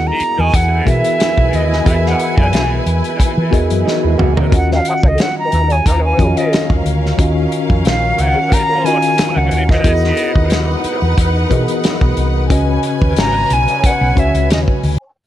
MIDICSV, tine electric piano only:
0, 0, Header, 1, 2, 480
1, 0, Start_track
1, 0, Tempo, 665188
1, 1347, Time_signature, 4, 2, 24, 8
1, 10812, End_track
2, 0, Start_track
2, 0, Title_t, "Tine electric piano"
2, 0, Program_c, 0, 4
2, 0, Control_c, 0, 64, 127
2, 0, Note_on_c, 0, 59, 67
2, 0, Note_on_c, 0, 64, 83
2, 0, Note_on_c, 0, 66, 73
2, 0, Note_on_c, 0, 68, 77
2, 0, Note_on_c, 0, 70, 71
2, 0, Note_on_c, 0, 75, 86
2, 87, Note_off_c, 0, 64, 0
2, 89, Note_off_c, 0, 59, 0
2, 91, Note_off_c, 0, 66, 0
2, 93, Note_off_c, 0, 68, 0
2, 95, Note_off_c, 0, 70, 0
2, 96, Note_off_c, 0, 75, 0
2, 615, Note_on_c, 0, 52, 70
2, 618, Note_on_c, 0, 59, 65
2, 621, Note_on_c, 0, 66, 68
2, 627, Note_on_c, 0, 68, 63
2, 630, Note_on_c, 0, 70, 69
2, 635, Note_on_c, 0, 76, 77
2, 1114, Note_off_c, 0, 52, 0
2, 1116, Note_off_c, 0, 59, 0
2, 1117, Note_off_c, 0, 66, 0
2, 1120, Note_off_c, 0, 68, 0
2, 1122, Note_off_c, 0, 70, 0
2, 1124, Note_off_c, 0, 76, 0
2, 1332, Note_on_c, 0, 52, 71
2, 1335, Note_on_c, 0, 59, 61
2, 1339, Note_on_c, 0, 66, 60
2, 1344, Note_on_c, 0, 68, 58
2, 1349, Note_on_c, 0, 70, 57
2, 1353, Note_on_c, 0, 75, 74
2, 2000, Note_off_c, 0, 52, 0
2, 2002, Note_off_c, 0, 59, 0
2, 2004, Note_off_c, 0, 66, 0
2, 2006, Note_off_c, 0, 68, 0
2, 2009, Note_off_c, 0, 70, 0
2, 2011, Note_off_c, 0, 75, 0
2, 2532, Note_on_c, 0, 52, 83
2, 2535, Note_on_c, 0, 59, 76
2, 2537, Note_on_c, 0, 66, 81
2, 2542, Note_on_c, 0, 68, 76
2, 2547, Note_on_c, 0, 70, 73
2, 2551, Note_on_c, 0, 75, 93
2, 3032, Note_off_c, 0, 52, 0
2, 3033, Note_off_c, 0, 59, 0
2, 3034, Note_off_c, 0, 66, 0
2, 3037, Note_off_c, 0, 68, 0
2, 3039, Note_off_c, 0, 70, 0
2, 3041, Note_off_c, 0, 75, 0
2, 3257, Note_on_c, 0, 51, 64
2, 3262, Note_on_c, 0, 61, 65
2, 3266, Note_on_c, 0, 65, 61
2, 3273, Note_on_c, 0, 66, 63
2, 3275, Control_c, 0, 64, 0
2, 3276, Note_on_c, 0, 75, 71
2, 3420, Control_c, 0, 64, 127
2, 3922, Note_off_c, 0, 51, 0
2, 3924, Note_off_c, 0, 61, 0
2, 3927, Note_off_c, 0, 65, 0
2, 3930, Note_off_c, 0, 66, 0
2, 3932, Note_off_c, 0, 75, 0
2, 4456, Note_on_c, 0, 51, 69
2, 4462, Note_on_c, 0, 61, 65
2, 4464, Note_on_c, 0, 65, 72
2, 4472, Note_on_c, 0, 66, 64
2, 4475, Note_on_c, 0, 73, 69
2, 4520, Note_off_c, 0, 73, 0
2, 4523, Note_on_c, 0, 75, 81
2, 4953, Note_off_c, 0, 51, 0
2, 4956, Note_off_c, 0, 61, 0
2, 4957, Note_off_c, 0, 65, 0
2, 4961, Note_off_c, 0, 66, 0
2, 4987, Note_off_c, 0, 75, 0
2, 5181, Note_on_c, 0, 51, 83
2, 5182, Note_on_c, 0, 61, 74
2, 5189, Note_on_c, 0, 65, 74
2, 5194, Note_on_c, 0, 66, 79
2, 5198, Note_on_c, 0, 75, 84
2, 5844, Note_off_c, 0, 51, 0
2, 5845, Note_off_c, 0, 61, 0
2, 5848, Note_off_c, 0, 65, 0
2, 5851, Note_off_c, 0, 66, 0
2, 5853, Note_off_c, 0, 75, 0
2, 6381, Note_on_c, 0, 51, 79
2, 6386, Note_on_c, 0, 61, 66
2, 6390, Note_on_c, 0, 65, 64
2, 6394, Note_on_c, 0, 66, 68
2, 6399, Note_on_c, 0, 75, 82
2, 6876, Note_off_c, 0, 51, 0
2, 6879, Note_off_c, 0, 61, 0
2, 6881, Note_off_c, 0, 65, 0
2, 6883, Note_off_c, 0, 66, 0
2, 6885, Note_off_c, 0, 75, 0
2, 7099, Note_on_c, 0, 64, 74
2, 7103, Note_on_c, 0, 59, 61
2, 7104, Note_on_c, 0, 66, 67
2, 7109, Note_on_c, 0, 68, 58
2, 7113, Note_on_c, 0, 70, 63
2, 7115, Control_c, 0, 64, 0
2, 7119, Note_on_c, 0, 75, 77
2, 7258, Control_c, 0, 64, 127
2, 7764, Note_off_c, 0, 64, 0
2, 7766, Note_off_c, 0, 59, 0
2, 7766, Note_off_c, 0, 66, 0
2, 7769, Note_off_c, 0, 68, 0
2, 7771, Note_off_c, 0, 70, 0
2, 7774, Note_off_c, 0, 75, 0
2, 8296, Note_on_c, 0, 52, 93
2, 8300, Note_on_c, 0, 59, 84
2, 8301, Note_on_c, 0, 66, 78
2, 8306, Note_on_c, 0, 68, 82
2, 8310, Note_on_c, 0, 70, 81
2, 8314, Note_on_c, 0, 75, 98
2, 8794, Note_off_c, 0, 52, 0
2, 8796, Note_off_c, 0, 59, 0
2, 8797, Note_off_c, 0, 66, 0
2, 8799, Note_off_c, 0, 68, 0
2, 8801, Note_off_c, 0, 70, 0
2, 8803, Note_off_c, 0, 75, 0
2, 9015, Note_on_c, 0, 49, 85
2, 9022, Note_on_c, 0, 61, 81
2, 9026, Note_on_c, 0, 66, 70
2, 9029, Note_on_c, 0, 71, 76
2, 9034, Control_c, 0, 64, 0
2, 9034, Note_on_c, 0, 75, 100
2, 9148, Control_c, 0, 64, 127
2, 9683, Note_off_c, 0, 49, 0
2, 9686, Note_off_c, 0, 61, 0
2, 9688, Note_off_c, 0, 66, 0
2, 9689, Note_off_c, 0, 71, 0
2, 9692, Note_off_c, 0, 75, 0
2, 10213, Note_on_c, 0, 49, 73
2, 10217, Note_on_c, 0, 61, 70
2, 10223, Note_on_c, 0, 66, 67
2, 10228, Note_on_c, 0, 71, 71
2, 10232, Note_on_c, 0, 73, 78
2, 10714, Note_off_c, 0, 49, 0
2, 10716, Note_off_c, 0, 61, 0
2, 10719, Note_off_c, 0, 66, 0
2, 10721, Note_off_c, 0, 71, 0
2, 10723, Note_off_c, 0, 73, 0
2, 10812, End_track
0, 0, End_of_file